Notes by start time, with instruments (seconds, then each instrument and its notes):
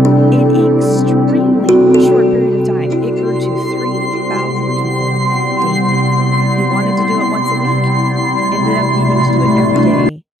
Already playing: synth drone C3 G3, ambient pad C4 E4 A4 D5
0.05 kalimba D4
1.69 kalimba F#4
1.94 kalimba A4
2.51 synth drone C3 G3, synth texture C6
2.77 ambient pad B3
2.92 kalimba E4
3.06 ambient pad E4
3.78 ambient pad D5
7.34 ambient pad C3
7.73 ambient pad A3
8.00 ambient pad F#4
9.76 kalimba D4